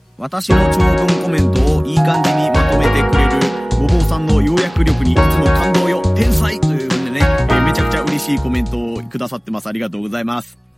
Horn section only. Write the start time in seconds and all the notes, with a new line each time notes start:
0.50 C#4 D#4 F#4 C#5
0.80 C#4 D#4 F#4 C#5
2.54 C#4 D#4 F#4 C#5
2.83 A#3 B3 F#4 A#4
3.12 A#3 B3 F#4 A#4
5.16 C#4 D#4 F#4 C#5
5.46 C#4 D#4 F#4 C#5
7.20 C#4 D#4 F#4 C#5
7.49 A#3 D#4 G#4 A#4
7.78 A#3 D#4 G#4 A#4